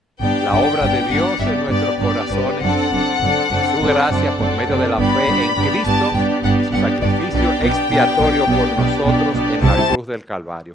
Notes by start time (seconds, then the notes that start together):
0.21 G1 G2 B3 D4 G4 D5 G5
0.52 G1 G2 B3 D4 G4 D5
0.81 G1 G2 B3 D4 G4 D5
1.10 G1 G2 B3 D4 G4 D5 F#5
1.40 G1 G2 B3 D4 G4 D5 E5
1.69 G1 G2 B3 D4 G4 D5
2.00 G1 G2 B3 D4 G4 D5
2.31 G1 G2 B3 D4 G4 B4 D5
2.62 F#1 F#2 C4 D4 A4 D5 F#5
2.92 F#1 F#2 C4 D4 A4 D5
3.22 F#1 F#2 C4 D4 A4 D5
3.52 F#1 F#2 C4 D4 A4 D5
3.81 F#1 F#2 C4 D4 A4 D5
4.10 F#1 F#2 C4 D4 A4 D5
4.40 F#1 F#2 C4 D4 A4 D5
4.69 F#1 F#2 C4 D4 A4 D5
4.98 G1 G2 B3 D4 G4 D5 B5
5.27 G1 G2 B3 D4 G4 D5
5.56 G1 G2 B3 D4 G4 D5
5.86 G1 G2 B3 D4 G4 D5 A5
6.14 G1 G2 B3 D4 G4 D5 G5
6.43 G1 G2 B3 D4 G4 D5 F#5
6.73 G1 G2 B3 D4 G4 D5 F#5
7.02 G1 G2 B3 D4 G4 D5
7.32 B1 B2 B3 D4 G4 D5 G5
7.62 B1 B2 B3 D4 G4 D5
7.91 B1 B2 B3 D4 G4 D5
8.19 B1 B2 B3 D4 G4 D5
8.48 B1 B2 B3 D4 G4 D5
8.77 B1 B2 B3 D4 G4 D5
9.05 B1 B2 B3 D4 G4 D5
9.34 B1 B2 B3 D4 G4 D5
9.62 C2 C3 G3 E4 G4 C5 A5
9.76 C3 G3 E4
9.91 C2 C3 G3 E4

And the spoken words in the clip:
la obra de Dios en nuestros corazones, en su gracia por medio de la fe en Cristo y su sacrificio expiatorio por nosotros en la cruz del Calvario.